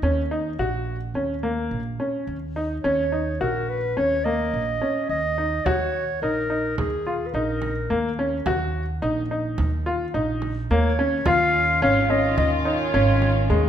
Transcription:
0.02 0.55 D#2 medium
0.02 0.21 C#4 medium
0.31 0.49 D#4 medium
0.59 1.11 A#1 medium
0.59 0.95 F#4 medium
1.14 1.67 D#2 medium
1.14 1.33 C#4 medium
1.43 1.79 A#3 medium
1.71 1.97 A#1 medium
2.00 2.36 C#4 medium
2.27 2.80 D#2 medium
2.56 2.74 D#4 medium
2.83 3.37 D#2 medium
2.83 3.02 C#4 medium
2.83 3.42 C#5 medium
3.12 3.30 D#4 medium
3.41 3.93 A#1 medium
3.41 3.77 F#4 medium
3.41 3.71 A#4 medium
3.69 3.99 B4 medium
3.97 4.49 D#2 medium
3.97 4.15 C#4 medium
3.97 4.26 C#5 medium
4.25 4.61 A#3 medium
4.25 5.09 D#5 medium
4.54 4.79 A#1 medium
4.81 5.17 C#4 medium
5.09 5.62 D#2 medium
5.09 5.67 D#5 medium
5.38 5.56 D#4 medium
5.66 6.18 D#2 medium
5.66 6.02 F#4 medium
5.66 6.21 C#5 medium
5.66 frame drum medium
6.21 6.74 A#1 medium
6.21 6.40 D#4 medium
6.21 6.74 A#4 medium
6.21 frame drum soft
6.50 6.86 D#4 medium
6.78 7.30 D#2 medium
6.78 7.28 G#4 medium
6.78 frame drum soft
7.06 7.24 F4 medium
7.06 frame drum soft
7.26 7.35 B4 soft
7.34 7.86 A#1 medium
7.34 7.70 D#4 medium
7.34 8.18 A#4 medium
7.62 frame drum soft
7.90 8.42 D#2 medium
7.90 8.08 A#3 medium
8.19 8.37 C#4 medium
8.46 8.98 D#2 medium
8.46 8.82 F#4 medium
8.46 frame drum medium
9.02 9.54 A#1 medium
9.02 9.20 D#4 medium
9.02 frame drum soft
9.31 9.67 D#4 medium
9.58 10.11 D#2 medium
9.58 frame drum medium
9.86 10.04 F4 medium
9.86 frame drum soft
10.14 10.66 A#1 medium
10.14 10.50 D#4 medium
10.42 frame drum soft
10.70 11.22 D#2 medium
10.70 10.89 A#3 medium
10.70 11.29 C#5 medium
10.99 11.17 C#4 medium
11.26 11.78 D#2 medium
11.26 13.68 D#3 medium
11.26 13.68 C#4 medium
11.26 11.62 F4 medium
11.26 13.68 F4 medium
11.26 11.82 F5 loud
11.26 frame drum medium
11.82 12.34 G#1 medium
11.82 12.00 C#4 medium
11.82 12.11 F5 medium
11.82 frame drum soft
12.10 12.46 C#4 medium
12.10 12.37 D#5 medium
12.38 12.90 D#2 medium
12.38 12.51 D#5 medium
12.38 frame drum medium
12.65 12.83 D#4 medium
12.65 13.68 C#5 medium
12.65 frame drum soft
12.94 13.46 G#1 medium
12.94 13.30 C#4 medium
13.22 frame drum soft
13.50 13.68 D#2 medium
13.50 13.68 G#3 medium

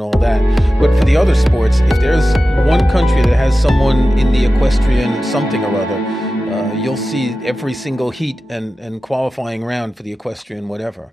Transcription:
0.13 0.78 F#1 medium
0.13 0.78 A3 medium
0.13 0.79 A3 medium
0.13 0.78 E4 medium
0.13 0.79 E4 medium
0.13 0.78 F#4 medium
0.13 0.78 G#4 medium
0.13 0.79 G#4 medium
0.13 1.89 C#5 medium
0.13 kick loud
0.57 kick loud
0.80 1.89 B1 medium
0.80 1.89 D4 medium
0.80 1.90 D4 medium
0.80 2.56 F#4 medium
0.80 1.89 A4 medium
0.80 1.90 A4 medium
0.80 1.89 B4 medium
0.80 1.89 C#5 medium
1.02 kick loud
1.46 kick loud
1.90 2.56 G#1 medium
1.90 2.55 B3 medium
1.90 2.57 B3 medium
1.90 2.57 D#4 medium
1.90 2.55 F#4 medium
1.90 2.55 G#4 medium
1.90 2.57 A#4 medium
1.90 2.55 A#4 medium
1.90 2.35 F#5 medium
1.90 kick loud
2.35 2.77 F#5 medium
2.35 kick loud
2.57 3.67 A1 medium
2.57 3.67 C4 medium
2.57 3.67 E4 medium
2.57 3.67 G4 medium
2.57 3.67 A4 medium
2.57 3.67 B4 medium
2.71 4.27 G5 medium
2.80 kick loud
3.02 4.37 B5 medium
3.24 kick loud
3.68 4.98 F#1 medium
3.68 8.47 G#3 medium
3.68 8.47 A3 medium
3.68 8.00 C#4 medium
3.68 8.00 E4 medium
3.68 8.47 E4 medium
3.68 8.00 F#4 medium
3.68 8.47 F#4 medium
3.68 8.47 A5 medium
3.68 kick loud
3.77 8.00 A3 medium
3.84 8.00 A5 medium

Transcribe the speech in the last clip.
all that. But for the other sports, if there's one country that has someone in the equestrian something or other, uh, you'll see every single heat and and qualifying round for the equestrian whatever.